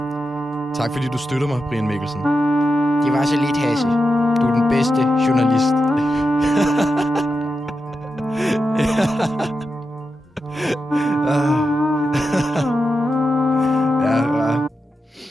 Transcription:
0.00 10.18 D3 soft
0.00 1.23 D4 medium
2.25 3.83 D4 loud
3.82 4.89 A#3 medium
4.87 5.94 C4 loud
5.93 7.79 D4 loud
8.08 9.75 A3 medium
10.35 14.68 D3 soft
10.91 11.50 D4 medium
11.50 11.62 D#4 medium
11.62 11.82 D4 medium
11.82 11.94 D#4 medium
11.94 12.52 D4 medium
12.56 13.10 A#3 medium
13.09 14.14 C4 medium
14.13 14.68 D4 medium

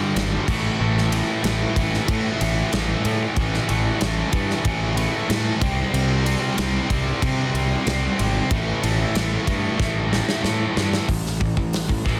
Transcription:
0.00 0.14 G2 medium
0.00 0.14 D3 medium
0.00 0.15 G3 medium
0.15 0.37 G#1 medium
0.15 0.46 G2 medium
0.15 0.46 D3 medium
0.15 0.46 G3 loud
0.15 snare loud
0.15 ride loud
0.48 0.68 A1 medium
0.48 0.80 A2 loud
0.48 0.80 E3 loud
0.48 0.80 A3 loud
0.48 kick loud
0.48 crash medium
0.80 1.21 A1 loud
0.80 1.10 A2 medium
0.80 1.11 E3 medium
0.80 1.11 A3 loud
0.98 snare soft
1.11 1.43 A2 medium
1.11 1.43 E3 medium
1.11 1.43 A3 medium
1.11 ride medium
1.43 1.65 A1 medium
1.43 1.75 A2 loud
1.43 1.76 E3 medium
1.43 1.75 A3 loud
1.43 snare loud
1.43 ride loud
1.76 1.97 A1 medium
1.76 2.06 A2 medium
1.76 2.08 E3 medium
1.76 2.07 A3 loud
1.76 kick medium
1.76 ride medium
1.94 snare soft
2.07 2.38 A2 loud
2.07 2.29 A2 medium
2.07 2.40 E3 loud
2.07 2.39 A3 loud
2.07 kick loud
2.07 ride loud
2.39 2.61 A1 medium
2.39 2.71 A2 medium
2.39 2.72 E3 medium
2.39 2.72 A3 medium
2.39 ride medium
2.72 2.93 A1 medium
2.72 3.03 A2 loud
2.72 3.05 E3 loud
2.72 3.04 A3 loud
2.72 snare loud
2.72 ride loud
3.04 3.35 A2 loud
3.04 3.25 A2 medium
3.04 3.36 E3 loud
3.04 3.36 A3 loud
3.04 ride medium
3.36 3.57 A1 loud
3.36 3.67 A2 loud
3.36 3.68 E3 loud
3.36 3.68 A3 loud
3.36 kick loud
3.36 ride loud
3.54 snare soft
3.68 3.90 A1 medium
3.68 3.99 A2 medium
3.68 4.00 E3 medium
3.68 3.99 A3 loud
3.68 ride medium
4.00 4.22 A1 loud
4.00 4.30 A2 medium
4.00 4.32 E3 medium
4.00 4.32 A3 loud
4.00 snare loud
4.00 ride loud
4.31 4.53 G2 medium
4.31 4.62 A2 medium
4.31 4.64 E3 medium
4.31 4.63 A3 medium
4.31 kick medium
4.31 ride medium
4.50 snare soft
4.63 5.06 A1 medium
4.63 4.94 A2 loud
4.63 4.96 E3 loud
4.63 4.96 A3 loud
4.63 kick loud
4.63 ride loud
4.96 5.27 A2 medium
4.96 5.29 E3 medium
4.96 5.28 A3 medium
4.96 ride medium
5.29 5.59 A2 loud
5.29 5.50 A2 medium
5.29 5.62 E3 loud
5.29 5.60 A3 loud
5.29 snare loud
5.29 ride loud
5.61 5.82 C2 loud
5.61 5.92 C3 loud
5.61 5.92 G3 loud
5.61 5.93 C4 loud
5.61 kick loud
5.61 ride medium
5.93 6.34 C2 loud
5.93 6.24 C3 loud
5.93 6.24 G3 medium
5.93 6.26 C4 loud
5.93 ride loud
6.25 6.56 C3 medium
6.25 6.57 G3 medium
6.25 6.57 C4 loud
6.25 ride medium
6.57 6.79 C2 loud
6.57 6.88 C3 loud
6.57 6.89 G3 loud
6.57 6.90 C4 loud
6.57 snare loud
6.57 ride loud
6.89 7.11 C2 medium
6.89 7.20 C3 medium
6.89 7.21 G3 medium
6.89 7.22 C4 loud
6.89 kick medium
6.89 ride medium
7.21 7.53 C3 loud
7.21 7.43 C3 medium
7.21 7.53 G3 loud
7.21 7.55 C4 loud
7.21 kick loud
7.21 ride loud
7.54 7.75 C2 medium
7.54 7.85 C3 medium
7.54 7.86 G3 medium
7.54 7.87 C4 medium
7.54 ride medium
7.86 8.07 C2 medium
7.86 8.18 C3 loud
7.86 8.18 G3 loud
7.86 8.20 C4 loud
7.86 snare loud
7.86 ride loud
8.19 8.40 G#1 medium
8.19 8.49 C3 loud
8.19 8.50 G3 loud
8.19 8.52 C4 loud
8.19 ride medium
8.51 8.71 A1 loud
8.51 8.82 A2 loud
8.51 8.83 E3 loud
8.51 8.83 A3 loud
8.51 kick loud
8.51 ride loud
8.83 9.04 A1 medium
8.83 9.14 A2 loud
8.83 9.15 E3 medium
8.83 9.15 A3 medium
8.83 ride medium
9.15 9.36 A1 loud
9.15 9.45 A2 medium
9.15 9.45 E3 medium
9.15 9.46 A3 loud
9.15 snare loud
9.15 ride loud
9.46 9.68 G2 medium
9.46 9.77 A2 medium
9.46 9.78 E3 medium
9.46 9.78 A3 loud
9.46 kick medium
9.46 ride medium
9.78 10.20 A1 medium
9.78 10.09 A2 loud
9.78 10.10 E3 loud
9.78 10.10 A3 loud
9.78 kick loud
9.78 snare medium
10.10 10.41 A2 medium
10.10 10.42 E3 medium
10.10 10.43 A3 medium
10.10 snare medium
10.29 snare medium
10.43 10.74 A2 medium
10.43 10.65 A2 medium
10.43 10.75 E3 medium
10.43 10.75 A3 loud
10.43 snare medium
10.75 10.97 G2 medium
10.75 11.07 A2 medium
10.75 11.07 E3 loud
10.75 11.07 A3 loud
10.75 snare loud
10.93 snare loud
11.08 11.39 A1 medium
11.08 11.34 A2 medium
11.08 11.35 E3 medium
11.08 kick medium
11.08 open hi-hat medium
11.26 snare soft
11.40 11.56 A1 medium
11.40 11.56 A2 medium
11.40 11.56 E3 medium
11.40 kick loud
11.57 11.87 A1 medium
11.57 11.83 A2 medium
11.57 11.83 E3 medium
11.57 kick medium
11.73 snare loud
11.73 open hi-hat medium
11.88 12.05 A1 medium
11.88 12.04 A2 medium
11.88 12.04 E3 medium
11.88 kick medium
12.05 12.19 A1 medium
12.05 12.19 A2 loud
12.05 12.19 E3 loud
12.05 kick loud
12.05 snare soft

